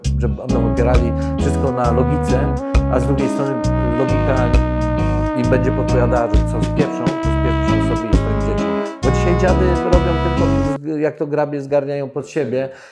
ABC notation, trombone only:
X:1
M:4/4
L:1/16
Q:"Swing 16ths" 1/4=67
K:C#m
V:1 name="Trombone"
z2 C4 B,4- B, C3 D2- | D12- D2 E2- | E4 G,4 G,2 B,4 C2 |]